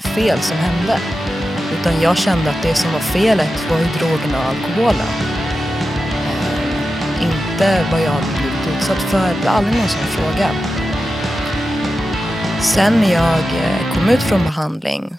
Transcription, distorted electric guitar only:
\new Staff \with { instrumentName = "Distorted electric guitar" } { \clef bass \time 4/4 \key d \major \tempo 4 = 199 <g, d g>8 <g, d g>8 <g, d g>8 <g, d g>8 <g, d g>8 <g, d g>8 <g, d g>8 <g, d g>8 | <g, d g>8 <g, d g>8 <g, d g>8 <g, d g>8 <g, d g>8 <g, d g>8 <g, d g>8 <d, a, d>8 | <d, a, d>8 <d, a, d>8 <d, a, d>8 <d, a, d>8 <d, a, d>8 <d, a, d>8 <d, a, d>8 <d, a, d>8 | <d, a, d>8 <d, a, d>8 <d, a, d>8 <d, a, d>8 <d, a, d>8 <d, a, d>8 <d, a, d>8 <d, a, d>8 |
<d, a, d>1 | <d, a, d>1 | <a, e a>2.~ <a, e a>8 <c g c'>8~ | <c g c'>2.~ <c g c'>8 r8 |
<d, a, d>1 | <d, a, d>1 | <a, e a>2.~ <a, e a>8 <c g c'>8~ | <c g c'>2 <a, e a>2 | }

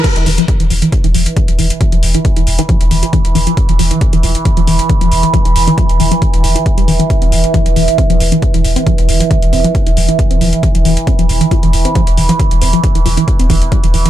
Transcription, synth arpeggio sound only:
\new Staff \with { instrumentName = "Synth arpeggio sound" } { \clef bass \time 4/4 \key c \major \tempo 4 = 136 e16 r16 e16 f16 r16 e16 f16 e16 r16 e16 f16 r16 e16 f16 e16 r16 | e16 f16 r16 e16 f16 e16 r16 e16 f16 r16 e16 f16 e16 r16 e16 f16 | r16 e16 f16 e16 r16 e16 f16 r16 e16 f16 e16 r16 e16 f16 r16 e16 | f16 e16 r16 e16 f16 r16 e16 f16 e16 r16 e16 e16 r16 g16 e16 e16 |
r16 c'16 f16 r16 e16 f16 e16 r16 c'16 f16 r16 e16 f16 e16 r16 c'16 | f16 r16 e16 f16 e16 r16 c'16 f16 r16 e16 f16 e16 r16 c'16 f16 r16 | e16 f16 e16 r16 c'16 f16 r16 e16 f16 e16 r16 c'16 f16 r16 e16 f16 | e16 r16 c'16 f16 r16 e16 f16 e16 r16 c'16 e16 r16 g16 e16 e16 e16 | }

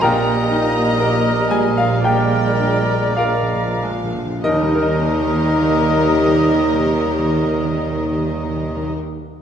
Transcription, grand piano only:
<<
  \new Staff \with { instrumentName = "Grand piano" } { \time 4/4 \key ees \major \tempo 4 = 48 <bes' g'' bes''>4. <aes' aes''>16 <f' f''>16 <g' g''>4 <f' d'' f''>4 | <ees, ees g ees' bes' ees''>1 | }
  \new Staff \with { instrumentName = "Grand piano" } { \time 4/4 \key ees \major bes,8 ees'8 bes'8 g8 bes,8 d'8 bes'8 aes8 | r1 | }
>>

